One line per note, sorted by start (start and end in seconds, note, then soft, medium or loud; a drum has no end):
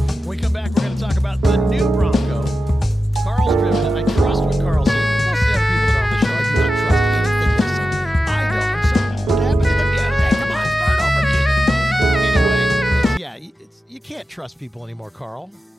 0.08 0.73 D#2 loud
0.08 closed hi-hat medium
0.08 shaker medium
0.31 shaker soft
0.43 kick medium
0.43 closed hi-hat medium
0.43 shaker soft
0.66 high conga medium
0.66 shaker soft
0.75 1.42 C2 medium
0.75 snare loud
0.75 closed hi-hat medium
0.75 shaker medium
1.00 shaker soft
1.10 kick medium
1.10 closed hi-hat medium
1.10 low conga medium
1.10 shaker soft
1.33 shaker soft
1.43 2.09 B1 loud
1.43 1.70 A3 medium
1.43 1.71 C#4 medium
1.43 1.72 D#4 medium
1.43 1.72 G#4 loud
1.43 kick loud
1.43 closed hi-hat medium
1.43 shaker medium
1.67 shaker soft
1.77 2.73 A3 medium
1.77 2.74 C#4 medium
1.77 1.88 D4 medium
1.77 2.75 G#4 medium
1.77 closed hi-hat medium
1.77 high conga medium
1.77 low conga medium
1.77 shaker medium
1.86 2.78 D#4 medium
1.99 kick medium
1.99 shaker soft
2.13 2.78 C#2 medium
2.13 snare loud
2.13 closed hi-hat medium
2.13 high conga soft
2.13 shaker medium
2.34 shaker soft
2.46 closed hi-hat medium
2.46 low conga medium
2.46 shaker medium
2.69 kick loud
2.69 shaker soft
2.81 3.46 G#1 medium
2.81 closed hi-hat medium
2.81 shaker medium
3.03 shaker soft
3.15 3.36 G#5 medium
3.15 closed hi-hat medium
3.15 shaker soft
3.38 3.49 A5 medium
3.38 kick medium
3.38 high conga medium
3.38 shaker soft
3.47 4.14 G1 medium
3.47 4.07 A#3 medium
3.47 4.08 D4 medium
3.47 4.08 F4 medium
3.47 3.70 G5 medium
3.47 shaker medium
3.51 4.09 A4 loud
3.71 3.82 F5 medium
3.71 snare medium
3.71 shaker soft
3.82 4.15 E5 medium
3.82 low conga medium
3.82 shaker soft
4.06 snare medium
4.06 shaker soft
4.16 4.82 F#1 loud
4.16 5.12 A3 medium
4.16 5.13 C#4 medium
4.16 5.14 E4 medium
4.16 5.14 G#4 medium
4.16 kick loud
4.16 closed hi-hat medium
4.16 shaker medium
4.39 shaker soft
4.52 closed hi-hat medium
4.52 shaker soft
4.73 kick medium
4.73 shaker soft
4.86 5.51 A1 medium
4.86 5.35 C#5 loud
4.86 snare loud
4.86 closed hi-hat medium
4.86 high conga soft
4.86 shaker medium
5.08 shaker soft
5.19 closed hi-hat medium
5.19 low conga medium
5.19 shaker soft
5.33 5.58 B4 medium
5.41 kick medium
5.41 shaker soft
5.54 6.19 G#1 loud
5.54 6.03 A4 loud
5.54 closed hi-hat medium
5.54 shaker medium
5.77 high conga medium
5.77 shaker soft
5.88 kick medium
5.88 closed hi-hat medium
5.88 shaker soft
6.02 6.23 G#4 medium
6.11 high conga medium
6.11 shaker soft
6.21 6.87 A1 medium
6.21 6.71 B4 medium
6.21 snare loud
6.21 closed hi-hat medium
6.21 shaker medium
6.44 closed hi-hat medium
6.44 shaker soft
6.54 6.82 A3 medium
6.54 6.82 C#4 medium
6.54 6.83 E4 medium
6.54 6.83 G#4 medium
6.54 kick medium
6.54 closed hi-hat medium
6.54 low conga medium
6.54 shaker soft
6.69 6.91 A4 medium
6.79 shaker soft
6.88 7.55 G#1 loud
6.88 7.85 B3 medium
6.88 7.85 D#4 medium
6.88 7.86 F#4 medium
6.88 7.28 F#4 medium
6.88 kick loud
6.88 closed hi-hat medium
6.88 shaker medium
6.92 7.87 G#4 medium
7.13 shaker soft
7.24 7.59 G#4 medium
7.24 closed hi-hat medium
7.24 shaker soft
7.46 kick medium
7.46 snare soft
7.46 shaker soft
7.58 8.23 F#1 medium
7.58 8.07 F#4 medium
7.58 snare loud
7.58 closed hi-hat medium
7.58 high conga soft
7.58 shaker medium
7.81 shaker soft
7.92 closed hi-hat medium
7.92 low conga medium
7.92 shaker soft
8.06 8.30 E4 medium
8.15 kick medium
8.15 shaker soft
8.27 8.92 G#1 medium
8.27 8.52 D#4 medium
8.27 closed hi-hat medium
8.27 shaker medium
8.50 8.76 F#4 medium
8.50 high conga medium
8.50 shaker soft
8.61 closed hi-hat medium
8.61 shaker soft
8.74 9.07 G#4 medium
8.84 kick loud
8.84 high conga medium
8.84 shaker soft
8.94 9.28 G1 medium
8.94 snare loud
8.94 closed hi-hat medium
8.94 shaker medium
9.17 closed hi-hat medium
9.17 shaker soft
9.27 10.27 F#1 loud
9.27 10.39 A3 medium
9.27 10.40 C#4 medium
9.27 10.40 E4 medium
9.27 10.41 G#4 loud
9.27 closed hi-hat medium
9.27 low conga medium
9.27 shaker soft
9.52 kick medium
9.52 shaker soft
9.63 10.12 B4 medium
9.63 kick loud
9.63 closed hi-hat medium
9.63 shaker medium
9.86 shaker soft
9.97 closed hi-hat medium
9.97 shaker medium
10.10 10.57 C#5 medium
10.19 kick medium
10.19 shaker soft
10.31 10.96 A1 medium
10.31 snare loud
10.31 closed hi-hat medium
10.31 high conga soft
10.31 shaker medium
10.54 11.03 D#5 medium
10.54 shaker soft
10.65 closed hi-hat medium
10.65 low conga medium
10.65 shaker soft
10.87 kick medium
10.87 shaker soft
10.99 11.64 C#2 medium
10.99 11.25 E5 loud
10.99 closed hi-hat medium
10.99 shaker medium
11.23 11.48 C#5 loud
11.23 high conga medium
11.23 shaker soft
11.33 kick medium
11.33 closed hi-hat medium
11.33 shaker soft
11.46 11.71 D#5 loud
11.57 high conga medium
11.57 shaker soft
11.67 12.32 C2 medium
11.67 11.93 E5 loud
11.67 snare loud
11.67 closed hi-hat medium
11.67 shaker medium
11.91 12.16 F#5 loud
11.91 shaker soft
11.99 12.27 A3 medium
11.99 12.28 C#4 medium
11.99 12.28 E4 medium
11.99 12.29 G#4 medium
11.99 kick medium
11.99 closed hi-hat medium
11.99 low conga medium
11.99 shaker soft
12.15 12.38 D#5 loud
12.25 shaker soft
12.33 13.00 B1 loud
12.33 13.17 A3 medium
12.33 13.17 C#4 medium
12.33 13.17 D#4 medium
12.33 12.45 G4 medium
12.33 12.84 C#5 loud
12.33 kick loud
12.33 closed hi-hat medium
12.33 shaker medium
12.44 13.17 G#4 medium
12.58 shaker soft
12.70 closed hi-hat medium
12.70 high conga soft
12.70 low conga medium
12.70 shaker medium
12.82 13.06 B4 medium
12.91 kick medium
12.91 shaker soft
13.03 13.17 C#2 medium
13.03 13.17 A4 medium
13.03 snare loud
13.03 closed hi-hat medium
13.03 high conga soft
13.03 shaker medium